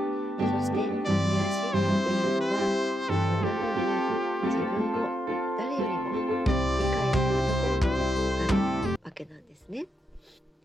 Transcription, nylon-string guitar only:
Already playing: A3 B3 D4 G4
0.38 G2 D3 A3 B3 D4 G4
0.72 A3 B3 D4 G4
0.89 A3 B3 D4 G4
1.06 G2 E3 G3 C4 E4 G4
1.39 G3 C4 E4 G4
1.73 G2 E3 G3 C4 E4 G4
1.89 G3 C4 E4 G4
2.06 G3 C4 E4 G4
2.23 G3 C4 E4 G4
2.58 G3 C4 E4 G4
3.09 G2 E3 G3 C4 E4 G4
3.41 A3 C4 F4 A4
3.59 C4 F4 A4
3.75 A3 C4 F4 A4
4.09 A3 C4 F4 A4
4.43 A3 C4 F4 A4
4.59 C4 F4 A4
4.75 A3 C4 F4 A4
4.94 C4 F4 A4
5.27 C4 F4 A4
5.78 A3 C4 F4 A4
6.12 A3 C4 F4 A4
6.29 C4 F4 A4
6.45 C3 G3 C4 E4 G4
6.79 G3 C4 E4 G4
7.13 C3 G3 C4 E4 G4
7.30 C4 E4 G4
7.47 G3 C4 E4 G4
7.63 C4 E4 G4
7.97 C4 E4 G4
8.48 C3 G3 C4 E4 G4
8.81 G3 C4 E4 G4

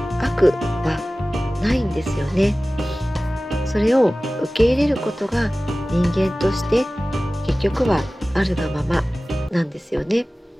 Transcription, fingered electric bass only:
0.11 A#1
0.26 A1
0.63 A1
1.20 G1
1.35 G1
1.71 D2
2.07 G1
2.44 C2
3.01 A#1
3.16 A#1
3.52 C2
4.60 D2
5.32 G1
5.90 A#1
6.05 A1
6.41 A1
6.98 G1
7.14 G1
7.49 C2
7.86 G1
8.22 C2
8.79 A#1
8.94 A#1
9.31 C2

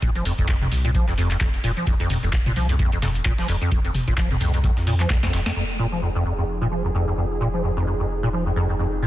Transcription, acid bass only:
0.02 A#2
0.15 F3
0.25 F2
0.38 F2
0.48 F2
0.62 F2
0.85 A#2
0.95 F3
1.08 F2
1.18 F2
1.31 F2
1.41 F2
1.64 A#2
1.77 F3
1.87 F2
2.00 F2
2.10 F2
2.23 F2
2.46 A#2
2.56 F3
2.69 F2
2.79 F2
2.92 F2
3.02 F2
3.25 A#2
3.38 F3
3.48 F2
3.62 F2
3.72 F2
3.85 F2
4.08 A#2
4.18 F3
4.31 F2
4.41 F2
4.54 F2
4.64 F2
4.87 A#2
5.00 F3
5.10 F2
5.23 F2
5.33 F2
5.46 F2
5.56 F2
5.79 A#2
5.92 F3
6.02 F2
6.15 F2
6.25 F2
6.38 F2
6.61 A#2
6.72 F3
6.85 F2
6.95 F2
7.08 F2
7.18 F2
7.41 A#2
7.54 F3
7.64 F2
7.77 F2
7.87 F2
8.00 F2
8.23 A#2
8.33 F3
8.46 F2
8.56 F2
8.69 F2
8.79 F2
9.02 A#2

